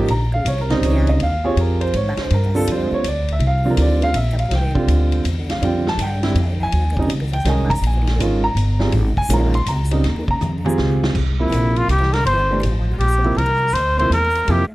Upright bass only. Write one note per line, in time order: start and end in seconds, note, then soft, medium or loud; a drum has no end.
0.09 0.44 A#1 medium
0.45 0.81 C2 medium
0.81 1.18 C#2 medium
1.19 1.55 D#2 medium
1.56 1.92 F2 medium
1.94 2.16 G#2 medium
2.18 muted upright bass stroke soft
2.31 2.66 G2 medium
2.67 2.90 F2 medium
2.92 muted upright bass stroke soft
3.04 3.39 D2 medium
3.39 3.76 C2 loud
3.77 4.13 D2 medium
4.14 4.50 A#1 medium
4.51 4.87 C2 medium
4.87 5.24 D2 medium
5.25 5.61 E2 loud
5.61 5.97 F2 medium
5.97 6.34 G2 medium
6.35 6.71 F2 medium
6.73 7.08 D#2 medium
7.09 7.44 C#2 medium
7.45 7.81 C2 medium
7.82 8.18 A#1 medium
8.19 8.54 G#1 loud
8.55 8.91 G1 medium
8.93 9.16 G#1 loud
9.29 9.65 A#1 medium
9.66 10.02 C#2 medium
10.05 10.40 D#2 medium
10.41 10.77 F2 medium
10.79 11.14 C#2 medium
11.15 11.51 C2 medium
11.51 11.87 A#1 medium
11.88 12.24 C2 medium
12.25 12.62 G1 medium
12.64 12.99 A1 medium
12.99 13.36 A#1 medium
13.36 13.72 C2 medium
13.73 14.09 D2 medium
14.10 14.47 E2 medium
14.48 14.67 F2 medium